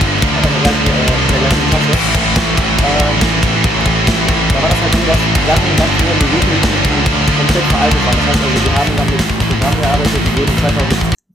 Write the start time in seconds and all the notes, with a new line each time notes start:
0.01 G1, kick, ride
0.06 G2 D3
0.14 G2 D3
0.22 D2 D3 F3, kick, ride
0.31 D3 F3
0.38 D3 F3
0.43 D2 D3, kick, ride
0.47 F3
0.54 D3 F3
0.62 D2 D3 F3, kick, ride
0.66 snare
0.70 D3 F3
0.77 D3 F3
0.84 D2 D3 F3, kick, ride
0.92 D3 F3
1.01 D3 F3
1.08 C2 D3 F3, kick, ride
1.16 D3 F3
1.25 D3 F3
1.29 D2 D3 F3, kick, ride
1.38 D3 F3
1.46 D3 F3
1.51 D2, kick, snare, ride
1.55 D3 F3
1.62 D3 F3
1.69 D2 D3 F3, kick, ride
1.78 D3 F3
1.86 D3 F3
1.93 A1 A2 E3, kick, crash
2.00 A2 E3
2.08 A2 E3
2.15 A1 A2 E3, kick, ride
2.23 A2 E3
2.31 A2 E3
2.36 A1 A2 E3, kick, snare, ride
2.46 A2 E3
2.54 A1 A2 E3, kick
2.58 ride
2.62 A2 E3
2.70 A2 E3
2.78 G1 A2 E3, kick, ride
2.85 A2 E3
2.93 A2 E3
3.00 A1 A2 E3, kick, ride
3.09 A2 E3
3.16 A2 E3
3.21 A1 A2 E3, kick, snare, ride
3.32 A2 E3
3.40 A1 A2 E3, kick, ride
3.48 A2 E3
3.55 A2 E3
3.64 A1 A2 E3, kick, ride
3.72 A2 E3
3.79 A2 E3
3.86 A1 A2 E3, kick, ride
3.95 A2 E3
4.02 A2 E3
4.07 A1, kick, snare, ride
4.11 A2 E3
4.19 A2 E3
4.26 A1 A2 E3, kick, ride
4.33 A2 E3
4.42 A2 E3
4.49 G1 A2 E3, kick, ride
4.57 A2 E3
4.65 A2 E3
4.71 A1 A2 E3, kick, ride
4.80 A2 E3
4.88 A2 E3
4.93 A1 A2, kick, snare, ride
4.97 E3
5.04 A2 E3
5.11 A1 A2 E3, kick, ride
5.19 A2 E3
5.27 A2 E3
5.35 G1 G2 D3, kick, ride
5.42 G2 D3
5.49 G2 D3
5.56 G1 G2 D3, kick, ride
5.65 G2 D3
5.73 G2 D3
5.78 G1 D3, kick, snare, ride
5.82 G2
5.88 G2 D3
5.96 G1 G2 D3, kick, ride
6.04 G2 D3
6.12 G2 D3
6.19 F1 G2 D3, kick, ride
6.27 G2 D3
6.35 G2 D3
6.42 G1 G2 D3, kick, ride
6.51 G2 D3
6.58 G2 D3
6.63 G1, kick, snare, ride
6.67 G2 D3
6.74 G2 D3
6.81 G2 D3, kick, ride
6.85 C#2
6.90 G2 D3
6.97 G2 D3
7.06 D2 D3 F3, kick, ride
7.13 D3 F3
7.21 D3 F3
7.27 D2 D3 F3, kick, ride
7.37 D3 F3
7.45 D2 D3 F3, kick
7.49 D3 F3, snare, ride
7.60 D3 F3
7.68 D2 D3 F3, kick, ride
7.76 D3 F3
7.83 D3 F3
7.91 C2 D3 F3, kick, ride
7.99 D3 F3
8.07 D3 F3
8.13 D2 D3 F3, kick, ride
8.22 D3 F3
8.30 D3 F3
8.34 D2 D3 F3, kick, snare, ride
8.45 D3 F3
8.53 G#1 D3 F3, snare
8.61 D3 F3
8.66 D3 F3, floor tom
8.76 A1 A2 E3 A3, kick, open hi-hat
8.87 A2 E3, kick
8.97 A1 A2 E3, kick, open hi-hat
9.08 A2 E3, kick
9.19 A1 A2 E3, kick, snare, open hi-hat
9.30 kick
9.40 A1 A2 E3, kick, open hi-hat
9.51 A2 E3, kick
9.61 A1 A2 E3, kick, open hi-hat
9.73 kick
9.83 A1 A2 E3, kick, open hi-hat
9.94 A2 E3, kick
10.05 A1 A2 E3, kick, snare, open hi-hat
10.16 A2 E3, kick
10.26 A1 A2 E3, kick, open hi-hat
10.37 A2 E3, kick
10.47 A1 A2 E3, kick, open hi-hat
10.57 A2 E3, kick
10.69 A1 A2 E3, kick, open hi-hat
10.80 A2 E3, kick
10.90 A1 A2 E3, kick, snare, open hi-hat
11.01 kick
11.12 A1, kick, open hi-hat